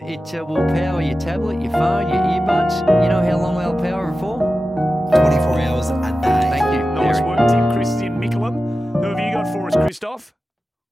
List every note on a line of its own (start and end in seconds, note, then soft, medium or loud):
0.00 0.52 G#2 medium
0.00 0.58 D#3 soft
0.00 0.52 B3 medium
0.00 0.53 D#4 soft
0.00 0.11 B4 medium
0.00 0.12 D#5 medium
0.00 0.11 G#5 medium
0.55 2.86 D#2 medium
0.55 1.71 C#4 medium
0.55 1.71 F#4 medium
0.55 1.71 A#4 medium
0.55 1.78 C#5 medium
0.96 1.73 D#3 soft
1.35 2.85 A#3 soft
1.74 2.50 D#3 soft
1.74 2.10 F4 medium
1.74 2.13 F5 medium
2.11 3.62 F#3 soft
2.11 2.48 F#4 medium
2.11 2.51 F#5 medium
2.49 3.26 D#3 soft
2.49 2.86 F4 medium
2.49 2.85 F5 medium
2.87 5.11 A#1 medium
2.87 4.74 D#4 medium
2.87 4.74 F#4 medium
2.87 4.74 A#4 medium
2.87 4.39 D#5 medium
3.28 4.02 D#3 soft
3.66 5.11 A#3 medium
4.03 4.75 D#3 medium
4.40 5.12 F#3 medium
4.40 4.75 D#5 medium
4.77 5.13 D#3 medium
4.77 5.12 F#5 medium
5.12 7.34 D#2 medium
5.12 6.21 D#4 medium
5.12 6.21 F#4 medium
5.12 6.21 C5 medium
5.12 6.27 D#5 medium
5.50 6.23 D#3 medium
5.88 6.62 C4 medium
6.23 6.99 D#3 medium
6.23 6.61 F#4 medium
6.23 6.59 F#5 medium
6.60 7.37 C4 medium
6.60 6.98 G#4 medium
6.60 6.97 G#5 medium
6.98 7.37 D#3 medium
6.98 7.36 F#4 medium
6.98 7.39 F#5 medium
7.38 8.14 A#2 medium
7.38 9.31 F4 medium
7.38 9.31 G#4 medium
7.38 8.93 D5 medium
7.38 9.30 F5 medium
7.77 8.53 D4 soft
8.16 9.71 A#2 medium
8.54 9.34 D4 soft
8.95 9.73 F3 soft
8.95 9.13 D5 medium
9.15 9.33 F#5 medium
9.35 9.74 D4 soft
9.35 9.72 G#5 medium
9.72 9.88 D#2 medium
9.72 9.88 D#4 medium
9.72 9.88 F#4 medium
9.72 9.88 A#4 medium
9.72 9.88 D#5 medium